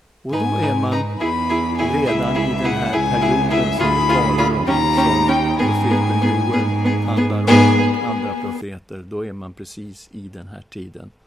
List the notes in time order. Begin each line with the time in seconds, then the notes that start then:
0.32 G#2 D#4 B4 G#5
0.62 D#4 B4
0.92 D#4 B4 A#5
1.20 E2 E4 G#4 B5
1.50 E4 G#4
1.78 E4 G#4 G#5
2.06 C#2 E4 G#4 E5
2.35 E4 G#4
2.64 E4 G#4 F#5
2.93 C#2 E4 G#4 G#5
3.22 E4 G#4
3.51 E4 G#4 E5
3.80 D2 F4 G#4 B5
4.09 F4 G#4
4.38 F4 G#4 B5
4.67 D#2 C#4 G4 A#5
4.97 C#4 G4
5.27 C#4 G4 G5
5.59 G#2 B3 G#4 G#5
5.90 B3 G#4
6.21 B3 G#4
6.53 G#2 B3 G#4
6.85 B3 G#4
7.17 B3 G#4
7.47 G#2 B3 G#4 G#5